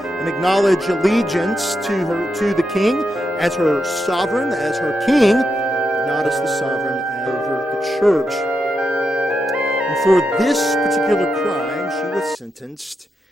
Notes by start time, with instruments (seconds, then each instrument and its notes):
0.03 bassoon F2, lute F2, recorder G#4, oboe C5
0.55 oboe C#5
0.81 oboe F5
1.07 bassoon G2, lute G2 G#3 C4 G#4, oboe D#5
1.33 oboe G5
1.59 oboe F5
1.84 oboe C#5
2.11 bassoon G#2, lute G#2, oboe C5
2.37 oboe C#5
2.63 oboe D#5
3.14 bassoon F2, lute F2 C4 G#4, recorder C5, oboe F5
3.40 oboe D#5
3.66 oboe F5
4.17 bassoon A#2, lute A#2, recorder A#4, oboe G5
4.69 recorder C#5
5.19 bassoon C3, lute C3 C#4 G4, recorder C5
5.71 recorder A#4
6.21 bassoon C#3, lute C#3
7.25 bassoon D#3, lute D#3 C#4 G4, recorder G4
8.27 lute C#3, bassoon C#3, recorder A#4, oboe F5
8.78 oboe G5
9.29 bassoon C#2, lute A#3 A#4, recorder C5, oboe G#5
9.54 oboe C6
9.80 oboe A#5
10.31 bassoon D3, lute D3 G#3 A#3 A#4, recorder A#4, oboe F5
10.57 oboe G5
11.08 oboe F5
11.34 bassoon D#3, lute D#3 C#4 A#4, recorder A#4, oboe D#5
11.60 oboe F5
11.87 oboe G5
12.13 oboe A#5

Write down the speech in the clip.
and acknowledge allegiance to, her, to the king as her sovereign, as her king, but not as the sovereign over the church. And for this particular crime, she was sentenced